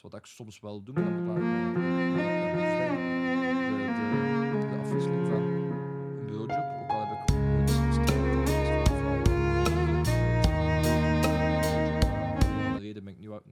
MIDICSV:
0, 0, Header, 1, 6, 480
1, 0, Start_track
1, 0, Tempo, 789474
1, 587, Time_signature, 4, 2, 24, 8
1, 7774, End_track
2, 0, Start_track
2, 0, Title_t, "Analog synth pad"
2, 0, Program_c, 0, 89
2, 4427, Note_on_c, 0, 85, 73
2, 4428, Note_on_c, 0, 65, 65
2, 4428, Note_on_c, 0, 70, 60
2, 4432, Note_on_c, 0, 80, 59
2, 6328, Note_off_c, 0, 65, 0
2, 6328, Note_off_c, 0, 85, 0
2, 6331, Note_off_c, 0, 80, 0
2, 6347, Note_on_c, 0, 84, 80
2, 6350, Note_on_c, 0, 63, 64
2, 6351, Note_on_c, 0, 79, 65
2, 7763, Note_off_c, 0, 70, 0
2, 7773, Note_off_c, 0, 84, 0
2, 7774, Note_off_c, 0, 63, 0
2, 7774, Note_off_c, 0, 79, 0
2, 7774, End_track
3, 0, Start_track
3, 0, Title_t, "Cello"
3, 0, Program_c, 1, 42
3, 597, Note_on_c, 1, 56, 73
3, 703, Note_off_c, 1, 56, 0
3, 841, Note_on_c, 1, 58, 63
3, 1058, Note_off_c, 1, 58, 0
3, 1079, Note_on_c, 1, 60, 83
3, 1325, Note_on_c, 1, 63, 77
3, 1334, Note_off_c, 1, 60, 0
3, 1556, Note_off_c, 1, 63, 0
3, 1561, Note_on_c, 1, 63, 82
3, 1799, Note_on_c, 1, 60, 85
3, 1808, Note_off_c, 1, 63, 0
3, 2359, Note_on_c, 1, 58, 78
3, 2368, Note_off_c, 1, 60, 0
3, 2758, Note_on_c, 1, 56, 63
3, 2767, Note_off_c, 1, 58, 0
3, 3000, Note_on_c, 1, 53, 64
3, 3009, Note_off_c, 1, 56, 0
3, 3714, Note_off_c, 1, 53, 0
3, 4435, Note_on_c, 1, 56, 78
3, 4674, Note_on_c, 1, 58, 71
3, 4683, Note_off_c, 1, 56, 0
3, 4918, Note_on_c, 1, 60, 81
3, 4927, Note_off_c, 1, 58, 0
3, 5157, Note_on_c, 1, 63, 79
3, 5166, Note_off_c, 1, 60, 0
3, 5399, Note_on_c, 1, 61, 82
3, 5408, Note_off_c, 1, 63, 0
3, 5632, Note_off_c, 1, 61, 0
3, 5635, Note_on_c, 1, 65, 88
3, 6087, Note_off_c, 1, 65, 0
3, 6120, Note_on_c, 1, 63, 86
3, 7487, Note_off_c, 1, 63, 0
3, 7514, Note_on_c, 1, 61, 52
3, 7554, Note_on_c, 1, 60, 75
3, 7564, Note_off_c, 1, 61, 0
3, 7774, Note_off_c, 1, 60, 0
3, 7774, End_track
4, 0, Start_track
4, 0, Title_t, "Upright piano"
4, 0, Program_c, 2, 0
4, 586, Note_on_c, 2, 53, 49
4, 696, Control_c, 2, 64, 127
4, 818, Note_off_c, 2, 53, 0
4, 827, Note_on_c, 2, 53, 39
4, 1058, Note_off_c, 2, 53, 0
4, 1067, Note_on_c, 2, 53, 45
4, 1296, Note_off_c, 2, 53, 0
4, 1305, Note_on_c, 2, 53, 41
4, 1534, Note_off_c, 2, 53, 0
4, 1543, Note_on_c, 2, 53, 41
4, 2481, Note_off_c, 2, 53, 0
4, 2502, Note_on_c, 2, 49, 52
4, 2514, Control_c, 2, 64, 0
4, 2642, Control_c, 2, 64, 127
4, 2733, Note_off_c, 2, 49, 0
4, 2742, Note_on_c, 2, 49, 42
4, 2974, Note_off_c, 2, 49, 0
4, 2983, Note_on_c, 2, 49, 47
4, 3219, Note_off_c, 2, 49, 0
4, 3228, Note_on_c, 2, 49, 42
4, 3459, Note_off_c, 2, 49, 0
4, 3468, Note_on_c, 2, 49, 43
4, 3949, Note_on_c, 2, 77, 59
4, 4171, Note_off_c, 2, 77, 0
4, 4192, Note_on_c, 2, 80, 56
4, 4404, Note_off_c, 2, 49, 0
4, 4413, Note_off_c, 2, 80, 0
4, 4429, Note_on_c, 2, 49, 57
4, 4434, Control_c, 2, 64, 0
4, 4525, Control_c, 2, 64, 127
4, 4662, Note_off_c, 2, 49, 0
4, 4671, Note_on_c, 2, 49, 42
4, 4902, Note_off_c, 2, 49, 0
4, 4911, Note_on_c, 2, 49, 53
4, 5143, Note_off_c, 2, 49, 0
4, 5152, Note_on_c, 2, 49, 49
4, 5379, Note_off_c, 2, 49, 0
4, 5388, Note_on_c, 2, 49, 49
4, 6323, Note_off_c, 2, 49, 0
4, 6348, Note_on_c, 2, 51, 52
4, 6356, Control_c, 2, 64, 0
4, 6452, Control_c, 2, 64, 127
4, 6588, Note_on_c, 2, 58, 42
4, 6830, Note_on_c, 2, 60, 49
4, 7058, Note_off_c, 2, 58, 0
4, 7067, Note_on_c, 2, 58, 42
4, 7299, Note_off_c, 2, 60, 0
4, 7308, Note_on_c, 2, 60, 44
4, 7763, Note_off_c, 2, 51, 0
4, 7766, Note_off_c, 2, 58, 0
4, 7773, Note_off_c, 2, 60, 0
4, 7774, End_track
5, 0, Start_track
5, 0, Title_t, "Fretless electric bass"
5, 0, Program_c, 3, 35
5, 4429, Note_on_c, 3, 37, 84
5, 5604, Note_off_c, 3, 37, 0
5, 5628, Note_on_c, 3, 37, 85
5, 5851, Note_off_c, 3, 37, 0
5, 5873, Note_on_c, 3, 39, 67
5, 6094, Note_off_c, 3, 39, 0
5, 6114, Note_on_c, 3, 34, 75
5, 6334, Note_off_c, 3, 34, 0
5, 6349, Note_on_c, 3, 39, 82
5, 7764, Note_off_c, 3, 39, 0
5, 7774, End_track
6, 0, Start_track
6, 0, Title_t, "Drums"
6, 4428, Note_on_c, 9, 42, 68
6, 4429, Note_on_c, 9, 36, 76
6, 4489, Note_off_c, 9, 42, 0
6, 4490, Note_off_c, 9, 36, 0
6, 4666, Note_on_c, 9, 42, 58
6, 4727, Note_off_c, 9, 42, 0
6, 4907, Note_on_c, 9, 42, 80
6, 4916, Note_on_c, 9, 37, 88
6, 4968, Note_off_c, 9, 42, 0
6, 4977, Note_off_c, 9, 37, 0
6, 5147, Note_on_c, 9, 42, 60
6, 5208, Note_off_c, 9, 42, 0
6, 5385, Note_on_c, 9, 42, 75
6, 5388, Note_on_c, 9, 36, 85
6, 5446, Note_off_c, 9, 42, 0
6, 5449, Note_off_c, 9, 36, 0
6, 5627, Note_on_c, 9, 42, 51
6, 5628, Note_on_c, 9, 36, 82
6, 5688, Note_off_c, 9, 42, 0
6, 5689, Note_off_c, 9, 36, 0
6, 5870, Note_on_c, 9, 42, 68
6, 5875, Note_on_c, 9, 37, 92
6, 5930, Note_off_c, 9, 42, 0
6, 5936, Note_off_c, 9, 37, 0
6, 6108, Note_on_c, 9, 42, 56
6, 6169, Note_off_c, 9, 42, 0
6, 6347, Note_on_c, 9, 42, 72
6, 6348, Note_on_c, 9, 36, 80
6, 6407, Note_off_c, 9, 42, 0
6, 6409, Note_off_c, 9, 36, 0
6, 6588, Note_on_c, 9, 42, 58
6, 6648, Note_off_c, 9, 42, 0
6, 6827, Note_on_c, 9, 42, 78
6, 6836, Note_on_c, 9, 37, 91
6, 6888, Note_off_c, 9, 42, 0
6, 6896, Note_off_c, 9, 37, 0
6, 7070, Note_on_c, 9, 42, 61
6, 7131, Note_off_c, 9, 42, 0
6, 7308, Note_on_c, 9, 36, 87
6, 7308, Note_on_c, 9, 42, 72
6, 7369, Note_off_c, 9, 36, 0
6, 7369, Note_off_c, 9, 42, 0
6, 7546, Note_on_c, 9, 42, 56
6, 7548, Note_on_c, 9, 36, 77
6, 7607, Note_off_c, 9, 42, 0
6, 7609, Note_off_c, 9, 36, 0
6, 7774, End_track
0, 0, End_of_file